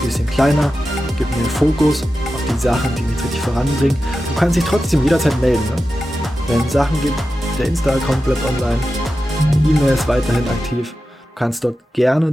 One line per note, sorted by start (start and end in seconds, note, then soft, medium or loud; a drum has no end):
0.00 0.24 C2 loud
0.00 2.93 C4 medium
0.00 2.93 D#4 medium
0.00 6.67 G4 medium
0.00 closed hi-hat soft
0.00 shaker medium
0.15 kick loud
0.15 closed hi-hat medium
0.15 ride medium
0.15 shaker medium
0.27 0.48 C2 loud
0.27 0.48 D#3 medium
0.27 0.48 G3 medium
0.27 0.48 C4 medium
0.27 0.48 G4 medium
0.27 0.48 C5 medium
0.27 0.48 C6 medium
0.27 closed hi-hat soft
0.27 shaker soft
0.39 open hi-hat loud
0.39 high woodblock medium
0.50 0.71 C2 medium
0.50 0.63 D#3 medium
0.50 0.63 G3 medium
0.50 0.63 C4 medium
0.50 0.63 G4 medium
0.50 0.63 A#4 medium
0.50 0.63 A#5 medium
0.50 closed hi-hat medium
0.50 shaker medium
0.62 kick loud
0.62 clap loud
0.62 closed hi-hat medium
0.62 ride medium
0.62 shaker medium
0.74 0.83 C2 loud
0.74 0.83 D#3 medium
0.74 0.83 G3 medium
0.74 0.83 C4 medium
0.74 0.83 G4 medium
0.74 0.83 D#5 loud
0.74 0.83 D#6 loud
0.74 closed hi-hat soft
0.74 shaker soft
0.85 1.07 C2 loud
0.85 1.06 D#3 loud
0.85 1.06 G3 medium
0.85 1.06 C4 medium
0.85 1.06 G4 medium
0.85 1.06 F5 loud
0.85 1.06 F6 loud
0.85 open hi-hat loud
0.97 closed hi-hat soft
0.97 high woodblock medium
0.97 shaker medium
1.09 1.42 C2 loud
1.09 1.41 D#3 medium
1.09 1.41 G3 medium
1.09 1.41 C4 medium
1.09 1.41 G4 medium
1.09 1.41 C5 medium
1.09 1.41 C6 medium
1.09 kick loud
1.09 closed hi-hat medium
1.09 ride medium
1.09 shaker medium
1.21 clap soft
1.21 closed hi-hat soft
1.21 shaker soft
1.32 open hi-hat loud
1.32 high woodblock medium
1.44 1.77 C2 loud
1.44 1.76 D#3 medium
1.44 1.76 G3 medium
1.44 1.76 C4 medium
1.44 1.76 G4 medium
1.44 1.76 C5 medium
1.44 1.76 C6 medium
1.44 closed hi-hat medium
1.44 shaker medium
1.56 kick loud
1.56 clap loud
1.56 closed hi-hat medium
1.56 ride medium
1.56 shaker medium
1.67 closed hi-hat soft
1.67 shaker soft
1.79 2.12 C2 loud
1.79 1.92 D#3 medium
1.79 1.92 G3 medium
1.79 1.92 C4 medium
1.79 1.92 G4 medium
1.79 1.92 C5 loud
1.79 1.92 C6 medium
1.79 open hi-hat loud
1.91 closed hi-hat medium
1.91 shaker medium
2.03 kick loud
2.03 closed hi-hat medium
2.03 ride medium
2.03 shaker medium
2.14 2.35 C2 loud
2.14 2.35 D#3 medium
2.14 2.35 G3 medium
2.14 2.35 C4 medium
2.14 2.35 G4 medium
2.14 2.35 C5 medium
2.14 2.35 C6 medium
2.14 closed hi-hat soft
2.14 shaker soft
2.26 open hi-hat loud
2.26 high woodblock medium
2.38 2.59 C2 loud
2.38 2.50 D#3 medium
2.38 2.50 G3 medium
2.38 2.50 C4 medium
2.38 2.50 G4 medium
2.38 2.50 A#4 medium
2.38 2.51 A#5 medium
2.38 closed hi-hat soft
2.38 shaker medium
2.49 kick loud
2.49 clap loud
2.49 closed hi-hat medium
2.49 ride medium
2.49 shaker medium
2.61 2.71 C2 loud
2.61 2.70 D#3 medium
2.61 2.70 G3 medium
2.61 2.70 C4 medium
2.61 2.70 G4 medium
2.61 2.70 D#5 loud
2.61 2.70 D#6 loud
2.61 closed hi-hat soft
2.61 shaker soft
2.73 2.94 C2 loud
2.73 2.94 D#3 loud
2.73 2.94 G3 medium
2.73 2.94 C4 medium
2.73 2.94 G4 medium
2.73 2.94 F5 loud
2.73 2.94 F6 loud
2.73 open hi-hat loud
2.85 closed hi-hat soft
2.85 high woodblock medium
2.85 shaker medium
2.96 3.29 D#2 loud
2.96 3.29 D#3 medium
2.96 3.29 G3 medium
2.96 6.68 A#3 medium
2.96 3.29 A#3 medium
2.96 4.82 D#4 medium
2.96 3.29 G4 medium
2.96 3.29 A#4 medium
2.96 3.29 A#5 medium
2.96 kick loud
2.96 closed hi-hat medium
2.96 ride medium
2.96 shaker medium
3.08 closed hi-hat soft
3.08 shaker soft
3.20 open hi-hat loud
3.31 3.64 D#2 loud
3.31 3.64 D#3 medium
3.31 3.64 G3 medium
3.31 3.64 A#3 medium
3.31 3.64 G4 medium
3.31 3.64 A#4 medium
3.31 3.64 A#5 medium
3.31 closed hi-hat medium
3.31 shaker medium
3.43 kick loud
3.43 clap loud
3.43 closed hi-hat medium
3.43 ride medium
3.43 shaker medium
3.55 closed hi-hat soft
3.55 shaker soft
3.67 4.00 D#2 loud
3.67 3.79 D#3 medium
3.67 3.79 G3 medium
3.67 3.79 A#3 medium
3.67 3.79 G4 medium
3.67 3.79 A#4 loud
3.67 3.79 A#5 medium
3.67 open hi-hat loud
3.78 closed hi-hat medium
3.78 shaker medium
3.90 kick loud
3.90 closed hi-hat medium
3.90 ride medium
3.90 shaker medium
4.02 4.23 D#2 loud
4.02 4.23 D#3 medium
4.02 4.23 G3 medium
4.02 4.23 A#3 medium
4.02 4.23 G4 medium
4.02 4.23 A#4 medium
4.02 4.23 A#5 medium
4.02 closed hi-hat soft
4.02 shaker soft
4.14 open hi-hat loud
4.14 high woodblock medium
4.25 4.46 D#2 loud
4.25 4.38 D#3 medium
4.25 4.38 G3 medium
4.25 4.38 A#3 medium
4.25 4.38 G4 medium
4.25 4.38 A#4 medium
4.25 4.38 A#5 medium
4.25 closed hi-hat medium
4.25 shaker medium
4.37 kick loud
4.37 clap loud
4.37 closed hi-hat medium
4.37 ride medium
4.37 shaker medium
4.49 4.58 D#2 loud
4.49 4.58 D#3 loud
4.49 4.58 G3 medium
4.49 4.58 A#3 medium
4.49 4.58 G4 medium
4.49 4.58 C5 loud
4.49 4.58 C6 loud
4.49 closed hi-hat soft
4.49 shaker soft
4.60 4.82 D#2 loud
4.60 4.81 D#3 loud
4.60 4.81 G3 medium
4.60 4.81 A#3 medium
4.60 4.81 G4 medium
4.60 4.81 C#5 loud
4.60 4.81 C#6 loud
4.60 open hi-hat loud
4.72 closed hi-hat soft
4.72 high woodblock medium
4.72 shaker medium
4.84 5.17 D#2 loud
4.84 5.16 D#3 medium
4.84 5.16 A#3 medium
4.84 6.70 C#4 medium
4.84 5.16 A#4 medium
4.84 5.16 A#5 medium
4.84 kick loud
4.84 closed hi-hat medium
4.84 ride medium
4.84 shaker medium
4.96 clap soft
4.96 closed hi-hat soft
4.96 shaker soft
5.07 open hi-hat loud
5.07 high woodblock medium
5.19 5.52 D#2 loud
5.19 5.51 D#3 medium
5.19 5.51 G3 medium
5.19 5.51 A#3 medium
5.19 5.51 G4 medium
5.19 5.51 A#4 medium
5.19 5.51 A#5 medium
5.19 closed hi-hat medium
5.19 shaker medium
5.31 kick loud
5.31 clap loud
5.31 closed hi-hat medium
5.31 ride medium
5.31 shaker medium
5.43 closed hi-hat soft
5.43 shaker soft
5.54 5.87 D#2 loud
5.54 5.67 D#3 medium
5.54 5.67 G3 medium
5.54 5.67 A#3 medium
5.54 5.67 G4 medium
5.54 5.67 A#4 medium
5.54 5.67 A#5 medium
5.54 open hi-hat loud
5.66 closed hi-hat medium
5.66 shaker medium
5.78 kick loud
5.78 closed hi-hat medium
5.78 ride medium
5.78 shaker medium
5.89 6.10 D#2 loud
5.89 6.10 D#3 medium
5.89 6.10 G3 medium
5.89 6.10 A#3 medium
5.89 6.10 G4 medium
5.89 6.10 A#4 medium
5.89 6.10 A#5 medium
5.89 closed hi-hat soft
5.89 shaker soft
6.01 open hi-hat loud
6.01 high woodblock medium
6.13 6.34 D#2 loud
6.13 6.26 D#3 medium
6.13 6.26 G3 medium
6.13 6.26 A#3 medium
6.13 6.26 G4 medium
6.13 6.26 A#4 medium
6.13 6.25 A#5 medium
6.13 closed hi-hat medium
6.13 shaker medium
6.24 kick loud
6.24 clap loud
6.24 closed hi-hat medium
6.24 ride medium
6.24 shaker medium
6.36 6.46 D#2 loud
6.36 6.45 D#3 medium
6.36 6.45 G3 medium
6.36 6.45 A#3 medium
6.36 6.45 G4 medium
6.36 6.45 C5 loud
6.36 6.45 C6 loud
6.36 closed hi-hat soft
6.36 shaker soft
6.48 6.69 D#2 loud
6.48 6.69 D#3 loud
6.48 6.69 G3 medium
6.48 6.69 A#3 medium
6.48 6.69 G4 medium
6.48 6.69 C#5 loud
6.48 6.69 C#6 loud
6.48 open hi-hat loud
6.60 closed hi-hat medium
6.60 high woodblock medium
6.60 shaker medium
6.71 7.04 G#1 loud
6.71 7.04 D#3 medium
6.71 7.04 G#3 medium
6.71 7.04 C4 medium
6.71 10.43 C4 medium
6.71 8.57 D#4 medium
6.71 7.04 G#4 medium
6.71 10.43 G#4 medium
6.71 7.04 C5 medium
6.71 7.04 C6 medium
6.71 kick loud
6.71 closed hi-hat medium
6.71 ride medium
6.71 shaker medium
6.83 closed hi-hat soft
6.83 shaker soft
6.95 open hi-hat loud
7.06 7.39 G#1 loud
7.06 7.39 D#3 medium
7.06 7.39 G#3 medium
7.06 7.39 C4 medium
7.06 7.39 G#4 medium
7.06 7.39 C5 medium
7.06 7.39 C6 medium
7.06 closed hi-hat medium
7.06 shaker medium
7.18 kick loud
7.18 clap loud
7.18 closed hi-hat medium
7.18 ride medium
7.18 shaker medium
7.30 closed hi-hat soft
7.30 shaker soft
7.42 7.75 G#1 loud
7.42 7.54 D#3 medium
7.42 7.54 G#3 medium
7.42 7.54 C4 medium
7.42 7.54 G#4 medium
7.42 7.54 C5 loud
7.42 7.54 C6 medium
7.42 open hi-hat loud
7.53 closed hi-hat medium
7.53 shaker medium
7.65 kick loud
7.65 closed hi-hat medium
7.65 ride medium
7.65 shaker medium
7.77 7.98 G#1 loud
7.77 7.98 D#3 medium
7.77 7.98 G#3 medium
7.77 7.98 C4 medium
7.77 7.98 G#4 medium
7.77 7.98 C5 medium
7.77 7.98 C6 medium
7.77 closed hi-hat soft
7.77 shaker soft
7.89 open hi-hat loud
7.89 high woodblock medium
8.00 8.21 G#1 loud
8.00 8.13 D#3 medium
8.00 8.13 G#3 medium
8.00 8.13 C4 medium
8.00 8.13 G#4 medium
8.00 8.13 A#4 medium
8.00 8.13 A#5 medium
8.00 closed hi-hat medium
8.00 shaker medium
8.12 kick loud
8.12 clap loud
8.12 closed hi-hat medium
8.12 ride medium
8.12 shaker medium
8.24 8.33 G#1 loud
8.24 8.33 D#3 loud
8.24 8.33 G#3 medium
8.24 8.33 C4 medium
8.24 8.33 G#4 medium
8.24 8.33 D#5 loud
8.24 8.33 D#6 loud
8.24 closed hi-hat soft
8.24 shaker soft
8.35 8.57 G#1 loud
8.35 8.56 D#3 loud
8.35 8.56 G#3 medium
8.35 8.56 C4 medium
8.35 8.56 G#4 medium
8.35 8.56 F5 loud
8.35 8.56 F6 loud
8.35 open hi-hat loud
8.47 closed hi-hat medium
8.47 high woodblock medium
8.47 shaker medium
8.59 8.92 G#1 loud
8.59 8.91 D#3 medium
8.59 8.91 G#3 medium
8.59 8.91 C4 medium
8.59 10.45 F4 medium
8.59 8.91 G#4 medium
8.59 8.91 C5 medium
8.59 8.91 C6 medium
8.59 kick loud
8.59 closed hi-hat medium
8.59 ride medium
8.59 shaker medium
8.71 clap soft
8.71 closed hi-hat soft
8.71 shaker soft
8.82 open hi-hat loud
8.82 high woodblock medium
8.94 9.27 G#1 loud
8.94 9.26 D#3 medium
8.94 9.26 G#3 medium
8.94 9.26 C4 medium
8.94 9.26 G#4 medium
8.94 9.26 C5 medium
8.94 9.26 C6 medium
8.94 closed hi-hat medium
8.94 shaker medium
9.06 kick loud
9.06 clap loud
9.06 closed hi-hat medium
9.06 ride medium
9.06 shaker medium
9.18 closed hi-hat soft
9.18 shaker soft
9.29 9.62 G#1 loud
9.29 9.42 D#3 medium
9.29 9.42 G#3 medium
9.29 9.42 C4 medium
9.29 9.42 G#4 medium
9.29 9.42 C5 loud
9.29 9.42 C6 medium
9.29 open hi-hat loud
9.41 closed hi-hat medium
9.41 shaker medium
9.53 kick loud
9.53 closed hi-hat medium
9.53 ride medium
9.53 shaker medium
9.64 9.86 G#1 medium
9.64 9.85 D#3 medium
9.64 9.85 G#3 medium
9.64 9.85 C4 medium
9.64 9.85 G#4 medium
9.64 9.85 C5 medium
9.64 9.85 C6 medium
9.64 closed hi-hat soft
9.64 shaker soft
9.76 open hi-hat loud
9.76 high woodblock medium
9.88 10.09 G#1 loud
9.88 10.08 D#3 medium
9.88 10.08 G#3 medium
9.88 10.08 C4 medium
9.88 10.08 G#4 medium
9.88 10.08 C5 loud
9.88 10.08 C6 loud
9.88 closed hi-hat medium
9.88 shaker medium
9.99 kick loud
9.99 clap loud
9.99 closed hi-hat medium
9.99 ride medium
9.99 shaker medium
10.11 10.44 G#1 loud
10.11 10.44 D#3 medium
10.11 10.44 G#3 medium
10.11 10.44 C4 medium
10.11 10.44 G#4 medium
10.11 10.44 D#5 medium
10.11 10.44 D#6 medium
10.11 closed hi-hat soft
10.11 shaker soft
10.23 open hi-hat loud
10.35 closed hi-hat medium
10.35 high woodblock medium
10.35 shaker medium
10.46 10.68 F1 loud
10.46 10.68 F3 medium
10.46 10.64 F3 medium
10.46 10.64 G#3 medium
10.46 10.64 C4 medium
10.46 10.68 F4 medium
10.46 10.68 G4 medium
10.46 10.64 G4 medium
10.46 10.68 G#4 medium
10.46 10.68 C5 medium
10.46 10.64 C5 loud
10.46 10.64 C6 loud
10.46 snare loud
10.46 floor tom loud